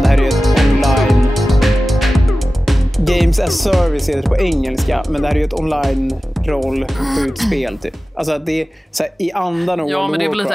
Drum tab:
HH |xxxxxxxxxxxxxxxx|xxxxxxxxxxxxxxxx|xxxxxxxxxxxxxxxx|xxxxxxxxxxxxxxxx|
TB |x-xxx-xxx-xxx-xx|----------------|----------------|----------------|
CP |----x-------x--x|----------------|----------------|----------------|
SD |----o-------o---|----o-------o---|----o-------o---|----o-------o---|
T1 |-o---o-o--------|-o-----o--o-----|-o---o-o--------|-o-----o--o-----|
BD |o---o---o--oo---|o---o---o---o---|o---o---o---o---|o---o---o---o---|

HH |xxxxxxxxxxxxxxxx|
TB |----------------|
CP |----------------|
SD |----o-------o---|
T1 |-o---o-o--------|
BD |o---o---o---o---|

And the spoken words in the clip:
det här är ju ett online... Games as service heter det på engelska, men det här är ju ett online rollskjutspel typ. Alltså att det är så här, i andan av Ja, men det är väl lite.